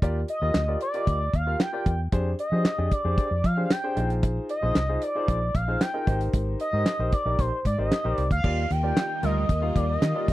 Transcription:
0.02 D#2 F4 G4 A#4 D5, kick, closed hi-hat
0.28 D#5, closed hi-hat
0.41 D#2 F4 G4 A#4 D#5
0.54 D2, snare, clap, closed hi-hat
0.68 F4 G4 A#4 D5
0.81 D5, closed hi-hat
0.94 F4 G4 A#4 D#5, closed hi-hat
1.07 D2, kick, closed hi-hat
1.33 D#2 F5, kick, closed hi-hat
1.47 F4 G4 A#4 F5
1.60 G5, snare, clap, closed hi-hat
1.73 F4 G4 A#4 D5
1.86 E2, kick, closed hi-hat
2.12 F2 D4 G4 G#4 C5, kick, closed hi-hat
2.39 D#5, closed hi-hat
2.52 F3 D4 G4 G#4 C5
2.65 snare, clap, closed hi-hat
2.78 F2 D4 G4 G#4 D5
2.91 D5, kick, closed hi-hat
3.04 F2 D4 G4 G#4 C5
3.18 kick, closed hi-hat
3.31 F2
3.44 F3 F5, kick, closed hi-hat
3.57 D4 G4 G#4 C5
3.70 G5, snare, clap, closed hi-hat
3.83 D4 G4 G#4 C5
3.96 A#1 D#4 F4 G#4 C5, closed hi-hat
4.10 closed hi-hat
4.23 kick, closed hi-hat
4.49 D#5, closed hi-hat
4.62 A#1 D#4 F4 G#4 C5
4.75 C2, snare, clap, closed hi-hat
4.89 D#4 F4 G#4 C5
5.02 D5, closed hi-hat
5.15 D#4 F4 G#4 C5
5.28 A#1, kick, closed hi-hat
5.55 A#1 F5, kick, closed hi-hat
5.68 D#4 F4 G#4 C5
5.81 G5, snare, clap, closed hi-hat
5.94 D#4 F4 G#4 A#4
6.07 G#1 D#4 G4 A#4 C5, kick, closed hi-hat
6.21 closed hi-hat
6.33 G#1, kick, closed hi-hat
6.60 D#5, closed hi-hat
6.73 G#2 D#4 G4 A#4 C5
6.86 snare, clap, closed hi-hat
6.99 A#1 D#4 G4 A#4 C5
7.12 D5, kick, closed hi-hat
7.26 A#1 D#4 G4 A#4 D5
7.39 A#1 C5, kick, closed hi-hat
7.65 G#2 D5, kick, closed hi-hat
7.78 G#1 D#4 G4 A#4 C5 D#5
7.92 snare, clap, closed hi-hat
8.04 A#1 D#4 G4 A#4 C5
8.15 C2 D5, closed hi-hat
8.31 D2 F5, kick, closed hi-hat
8.44 D#2 D#3 G3 A#3 D#4 F4 G4 A#4 D5, kick, crash
8.71 D#2 G5, closed hi-hat
8.83 F4 G4 A#4 D5
8.97 snare, clap, closed hi-hat
9.22 D2 G3 F4 G4 A#4 D#5, closed hi-hat
9.49 D#2, kick, closed hi-hat
9.62 F4 G4 A#4 F5
9.76 D#2 D5, kick, closed hi-hat
9.89 D#5
10.02 D#3, snare, clap, closed hi-hat
10.15 F4 G4 A#4 D5
10.28 D#2, kick, closed hi-hat

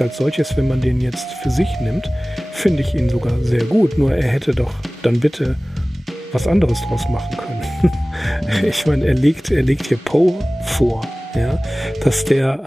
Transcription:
Already playing: D#5
0.20 ride
0.39 ride
0.51 G#1, kick, ride
0.70 snare
0.82 kick, ride
1.00 ride
1.12 F5, snare, hi-hat pedal, ride
1.34 F#5
1.44 G#1, kick, ride
1.55 F5
1.61 kick, snare, ride
1.74 D#5, ride
2.05 G#1, kick, ride
2.24 ride
2.36 snare, hi-hat pedal, ride
2.67 F1 D5, ride
2.85 kick, ride
2.98 G1 C5, kick, ride
3.20 A#4
3.29 kick, ride
3.40 A4
3.47 ride
3.59 snare, hi-hat pedal, ride
3.91 kick, ride
4.08 A1, kick
4.22 ride
4.41 muted fretless electric bass stroke, snare
4.53 G1, kick, ride
4.71 ride
4.83 snare, hi-hat pedal, ride
5.15 ride
5.33 ride
5.45 F1, kick, ride
5.77 kick, ride
5.95 ride
6.07 A#4, snare, hi-hat pedal, ride
6.38 F1 C5, kick, ride
6.56 kick
6.69 A#1 G#5, ride
6.89 snare
7.00 G#1 F5, kick, ride
7.19 ride
7.31 snare, hi-hat pedal, ride
7.62 D2 G5, ride
7.80 kick, ride
7.93 D#2, kick, ride
8.24 D5, kick, ride
8.43 ride
8.55 snare, hi-hat pedal, ride
8.86 kick, ride
9.03 D2, kick
9.17 ride
9.35 muted fretless electric bass stroke, snare
9.48 A#1, kick, ride
9.67 ride
9.79 snare, hi-hat pedal, ride
10.10 D#5, ride
10.28 ride
10.40 A1 E5, kick, ride
10.60 snare
10.72 G5, kick, ride
10.90 ride
11.02 F#5, snare, hi-hat pedal, ride
11.33 A1 E5, kick, ride
11.51 kick, snare, ride
11.64 A1 C#5, ride
11.83 A4, snare
11.95 G1, ride
12.13 ride
12.26 snare, hi-hat pedal, ride

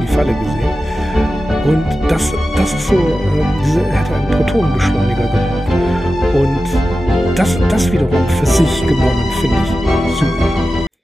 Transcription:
Already playing: E1 E5 E6 B6
0.08 D1 D2 D3 F#3 A3 D4 F#4 A4 D5 F#5 A5, taiko
0.26 D2 D4 F#4 A4 F#5
0.43 D2 D4 F#4 A4 F#5
0.61 D2 D4 F#4 A4 F#5, taiko
0.80 D2
0.96 D2 D4 F#4 A4 F#5
1.13 D2 D4 F#4 A4 F#5, taiko
1.32 D2 D4 F#4 A4 F#5
1.48 D2 D3 F#3 A3 D4 F#4 A4 F#5 F#6, taiko
1.66 D2 D4 F#4 A4 F#5
1.84 D2 D3 D4 F#4 A4 F#5
2.01 D2 D4 F#4 A4 F#5, taiko
2.18 D2 D4 F#4 A4 F#5 C#6
2.36 D2 D4 F#4 A4 F#5
2.54 D2 D4 F#4 A4 F#5
2.71 D2 D3 D4 F#4 A4 F#5
2.88 G1 G2 D3 G3 B3 D4 B4 G5 B5, taiko
3.05 G2 B3 D4 B4 G5
3.21 G1 G2 B3 D4 B4 G5
3.40 G2 B3 D4 B4 G5, taiko
3.58 G2 A5
3.75 G2 B3 D4 B4 G5
3.92 G1 G2 B3 D4 B4 G5, taiko
4.10 G2 B3 D4 B4 G5
4.27 G1 G2 D3 G3 B3 D4 B4 G5, taiko
4.44 G2 B3 D4 B4 G5
4.62 G1 G2 G3 B3 D4 B4 G5 D6
4.80 G2 B3 D4 B4 G5, taiko
4.97 G1 G2 B3 D4 B4 G5
5.15 G2 B3 D4 B4 G5
5.32 G1 G2 B3 D4 B4 G5
5.50 G2 G3 B3 D4 B4 G5
5.67 F1 F2 C3 F3 A3 C4 F4 A4 C5 A5, taiko
5.85 F2 C4 F4 A4 C5
6.02 F1 F2 C4 F4 A4 C5
6.19 F2 C4 F4 A4 C5, taiko
6.37 F2
6.55 F2 C4 F4 A4 C5
6.72 F1 F2 C4 F4 A4 C5, taiko
6.89 F2 C4 F4 A4 C5
7.06 F1 F2 C3 F3 A3 C4 F4 A4 C5 F5, taiko
7.24 F2 C4 F4 A4 C5
7.41 F1 F2 F3 C4 F4 A4 C5
7.59 F2 C4 F4 A4 C5, taiko
7.76 F1 F2 C4 F4 A4 C5, taiko high
7.94 F2 C4 F4 A4 C5, taiko mid
8.11 F1 F2 C4 F4 A4 C5 A5, taiko mid
8.28 F2 F3 C4 F4 A4 C5, taiko low
8.46 E1 E2 B2 G3 B3 E4 G4 E5 B5, taiko
8.63 E2 G3 G4 E5
8.81 E1 E2 G3 G4 E5
8.98 E2 G3 G4 E5, taiko
9.16 E2
9.32 E2 G3 G4 E5
9.50 E1 E2 G3 G4 E5, taiko
9.68 E2 G3 G4 E5
9.85 E1 E2 B2 G3 E4 G4 E5 C#6, taiko
10.03 E2 G3 G4 E5
10.21 E1 E2 E3 G3 G4 E5 G6
10.38 E2 G3 G4 E5, taiko
10.55 E1 E2 G3 G4 E5 B5
10.73 E2 G3 G4 E5

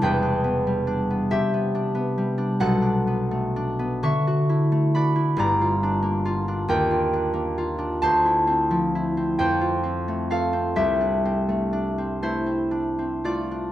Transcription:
Already playing: G3 D4 E4 G4 D5 E5 A5 A#5
0.01 E1 E2 B4 G5
0.22 D4
0.44 B3
0.67 G3
0.87 D4
1.10 B3
1.31 C3 G4 E5
1.54 B3
1.75 D4
1.95 B3
2.18 G3
2.38 D4
2.60 B1 B2 A4 F#5
2.82 D4
3.07 B3
3.31 A3
3.56 D4
3.79 B3
4.03 D3 E5 C#6
4.27 F#4
4.49 E4
4.72 A3
4.95 F#4 D5 B5
5.16 E4
5.36 G1 G2 D5 A#5
5.61 F4
5.83 D4
6.02 A#3
6.25 F4
6.48 D4
6.68 D#2 A#4 G5
6.91 F4
7.13 D4
7.33 A#3
7.58 F4
7.78 D4
8.02 D2 C5 A5
8.25 E4
8.47 C4
8.71 F3
8.95 E4
9.17 C4
9.39 F2 C5 G5
9.61 F4
9.83 C4
10.08 A3
10.30 F4 A4 F5
10.53 C4
10.76 C2 G4 E5
11.01 D4
11.25 C4
11.49 A3
11.73 D4
11.98 C4
12.22 A3 E4 C5
12.46 C4
12.71 D4
12.99 C4
13.24 A3 F4 D5
13.51 D4

